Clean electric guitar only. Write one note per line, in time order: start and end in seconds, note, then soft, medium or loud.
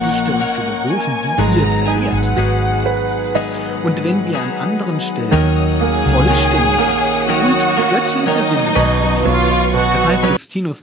0.00 0.40 A#2 medium
0.00 0.40 F3 medium
0.00 0.38 A#3 medium
0.00 0.39 C#4 medium
0.00 0.40 A#4 medium
0.40 1.38 A#3 soft
0.40 1.38 C#4 soft
0.40 1.39 A#4 soft
1.38 1.87 G#2 medium
1.38 1.87 D#3 medium
1.38 1.87 F#3 medium
1.38 1.88 B3 medium
1.38 1.87 D#4 medium
1.38 1.86 G#4 medium
1.87 2.35 F#3 soft
1.87 2.36 B3 soft
1.87 2.37 D#4 soft
1.87 2.36 G#4 soft
2.37 3.35 F#3 soft
2.37 3.35 B3 soft
2.37 3.36 D#4 soft
2.37 3.35 G#4 medium
3.35 4.33 G#2 medium
3.35 5.32 D#3 medium
3.35 4.33 F#3 medium
3.35 4.33 B3 medium
3.35 4.34 D#4 medium
3.35 4.34 G#4 medium
4.33 5.32 F#3 medium
4.33 5.32 B3 soft
4.33 5.32 D#4 medium
4.33 5.32 G#4 medium
5.32 6.33 D#3 medium
5.32 6.29 F#3 medium
5.32 6.30 C#4 medium
5.32 6.31 D#4 medium
5.32 6.31 A#4 medium
6.30 6.79 F#3 medium
6.30 6.79 C#4 medium
6.30 6.79 D#4 medium
6.30 6.77 A#4 medium
6.79 7.27 C#4 soft
6.79 7.28 D#4 soft
6.79 7.28 A#4 medium
7.28 7.77 F#3 medium
7.28 7.77 C#4 medium
7.28 7.77 D#4 medium
7.28 7.75 A#4 medium
7.77 8.25 C#4 soft
7.77 8.26 D#4 soft
7.77 8.26 A#4 medium
8.26 8.75 F#3 medium
8.26 8.75 C#4 medium
8.26 8.75 D#4 medium
8.26 8.75 A#4 medium
8.75 10.24 B2 medium
8.75 10.24 D#3 medium
8.75 10.22 F#3 medium
8.75 10.23 C#4 medium
8.75 10.23 D#4 medium
8.75 10.23 B4 medium
10.23 10.37 F#3 medium
10.23 10.37 C#4 medium
10.23 10.37 D#4 medium
10.23 10.37 B4 medium